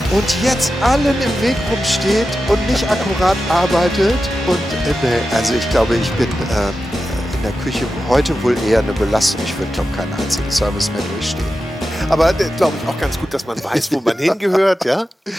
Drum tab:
CC |x-x-x-x-x-x-x-x-|x-x-x-x-x-x-x-x-|x-x-x-x-x-x-x-x-|x-x-x-x---------|
HH |----------------|----------------|----------------|----------------|
SD |----oo------o---|----o-------o---|----o-------o---|----oo--o-------|
T1 |----------------|----------------|----------------|----------oo----|
T2 |----------------|----------------|----------------|------------o---|
FT |----------------|----------------|----------------|--------------oo|
BD |o-------o------o|o-------o-o----o|o-------o------o|o-------o-------|

CC |x---------------|----------------|----------------|----------------|
HH |----o---o---o---|o---o---o---o---|o---o---o---o---|o---o---o---o---|
SD |----o-------o---|----o-------o---|----o-------o---|----o-------o---|
T1 |----------------|----------------|----------------|----------------|
T2 |----------------|----------------|----------------|----------------|
FT |----------------|----------------|----------------|----------------|
BD |o-----o-o-------|o-----o-o-------|o-----o-o-------|o-----o-o-------|

CC |x---------------|
HH |----------------|
SD |----------------|
T1 |----------------|
T2 |----------------|
FT |----------------|
BD |o---------------|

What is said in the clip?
und jetzt allen im Weg rumsteht und nicht akkurat arbeitet. Und äh, nee, also ich glaube, ich bin äh, in der Küche heute wohl eher eine Belastung. Ich würde, glaube keinen einzigen Service mehr durchstehen. Aber glaube ich auch ganz gut, dass man weiß, wo man hingehört, ja?